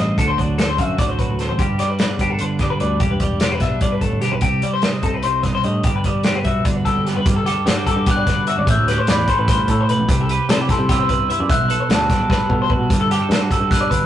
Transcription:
Already playing: G2 G3 D#4
0.00 A1 C4 D#5
0.18 D2 D3 A4, kick, closed hi-hat
0.28 C5
0.38 F#3 D5, kick, closed hi-hat
0.58 C4 A4, snare, closed hi-hat
0.69 C5
0.78 F#2 F#4 E5, kick, closed hi-hat
0.98 D2 A2 D5, kick, snare, closed hi-hat
1.09 C5
1.19 F#3 B4, kick, closed hi-hat
1.30 D2
1.39 C4 A4, snare, closed hi-hat
1.49 A1 C5
1.58 G1 G2 G4, kick, closed hi-hat
1.79 G3 D5, snare, closed hi-hat
1.90 B4
1.99 B3 D5, snare, closed hi-hat
2.19 G1 D4 G4, kick, closed hi-hat
2.30 A4
2.39 G1 D3 B4, closed hi-hat
2.59 G3 D5, kick, snare, closed hi-hat
2.70 B4
2.80 D2 B3 D5, closed hi-hat
3.00 E1 G2 G4, kick, closed hi-hat
3.11 B4
3.20 G3 D5, kick, closed hi-hat
3.40 B3 G4, snare, closed hi-hat
3.52 B4
3.60 B1 D4 E5, kick, snare, closed hi-hat
3.81 G1 G2 D5, kick, closed hi-hat
3.92 B4
4.01 A2 A4, kick, closed hi-hat
4.12 G1
4.21 B2 G4, snare, closed hi-hat
4.31 B1 B4
4.41 C2 C3 G4, kick, closed hi-hat
4.62 G3 D5, closed hi-hat
4.73 C5
4.82 C4 D#5, snare, closed hi-hat
5.03 C2 D#4 A4, kick, closed hi-hat
5.14 B4
5.23 C2 C3 C5, closed hi-hat
5.43 B2 D#5, kick, snare, closed hi-hat
5.55 C5
5.64 G2 A2 D#5, closed hi-hat
5.83 G1 G2 G4, kick, closed hi-hat
5.96 B4
6.04 G3 D5, kick, closed hi-hat
6.23 B3 G4, snare, closed hi-hat
6.36 B4
6.44 B1 F#4 E5, kick, closed hi-hat
6.65 G1 D3 D5, kick, closed hi-hat
6.75 B4
6.85 G3 A4, kick, closed hi-hat
6.96 G1
7.06 B3 G4, snare, closed hi-hat
7.16 F#1 B4
7.26 G1 G2 G4, kick, closed hi-hat
7.35 G1 A4
7.46 G4 A4, snare, closed hi-hat
7.66 G2 F#4 A4, snare, closed hi-hat
7.77 G4
7.87 G3 A4, kick, closed hi-hat
7.92 D6
7.96 G2
8.06 B3 G4, kick, closed hi-hat
8.11 F#6
8.17 D5
8.27 G1 D3 B4, kick, snare, closed hi-hat
8.47 F#4 E5, closed hi-hat
8.57 G#1 D5
8.67 A1 A2 E5 G6, kick, closed hi-hat
8.78 D2
8.88 G4 B4, snare, closed hi-hat
8.98 C5
9.07 E2 E4 D5 B5, snare, closed hi-hat
9.28 A3 C5, kick, closed hi-hat
9.38 A1 B4
9.48 G2 C5, kick, snare, closed hi-hat
9.68 A2 A4, kick, closed hi-hat
9.81 C5
9.89 B2 B4, closed hi-hat
9.98 B1
10.08 C2 C3 G4, kick, closed hi-hat
10.19 C2 A4
10.29 G4 B4, closed hi-hat
10.49 C3 E4 A4, snare, closed hi-hat
10.61 G4
10.69 G3 A4 C6, kick, snare, closed hi-hat
10.79 C3
10.89 B3 G4 E6, kick, snare, closed hi-hat
10.99 C5
11.09 C2 G2 B4, kick, closed hi-hat
11.30 E4 E5, closed hi-hat
11.39 F#2 D5
11.50 B1 B2 E5 F#6, kick, closed hi-hat
11.59 B1
11.68 A4 B4, closed hi-hat
11.80 C5
11.89 D2 F#4 D5, snare, closed hi-hat
11.94 A5
12.10 G3 B4, kick, snare, closed hi-hat
12.19 B1 A4
12.30 B3 B4, kick, snare
12.49 B2 A4, kick
12.62 C5
12.70 F#4 B4, kick
12.79 B2
12.90 G1 G2 G4, kick, closed hi-hat
12.99 G1 A4
13.11 G4, snare, closed hi-hat
13.22 A4
13.29 G2 F#4 A4, snare, closed hi-hat
13.41 G4
13.51 G3 A4 E6, kick, closed hi-hat
13.60 G2
13.71 B3 G4 F#6, kick, snare, closed hi-hat
13.81 D5
13.90 G1 D3 B4, kick, closed hi-hat

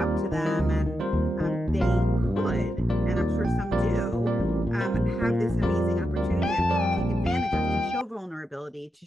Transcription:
Already playing: D#2 G3 C4 F4 A#4 D5
0.32 D#3
0.45 G3 C4 F4 A#4 D#5
0.59 D2
0.86 D#3
1.00 G3 C4 F4 A#4 C5
1.13 D#2
1.40 D#3
1.68 D#2
1.80 A#1 G3 C4 F4 A#4 F5
2.23 G2
2.36 G3 C4 F4 A#4 C5
2.50 A#1
2.63 muted fretless electric bass stroke
2.78 A#1
2.89 G3 C4 F4 A#4 D5
3.16 D#2 D5
3.44 A#1 G5
3.58 muted fretless electric bass stroke
3.71 A#1 G3 C4 F4 A#4 D5
4.13 A#2
4.26 G3 C4 F4 A#4 D5
4.40 A1
4.67 A#2
4.80 G3 C4 F4 A#4 C5
4.94 A#1
5.22 A#2
5.49 A#1
5.62 F2 G3 C4 F4 A#4 D5
6.03 D2
6.16 G3 C4 F4 A#4 D5
6.31 F2
6.43 A5, muted fretless electric bass stroke
6.58 F2
6.70 G3 C4 F4 A#4 D5
6.98 A#1
7.26 F2 G5
7.39 muted fretless electric bass stroke
7.52 D#2 G3 C4 F4 A#4 D#5

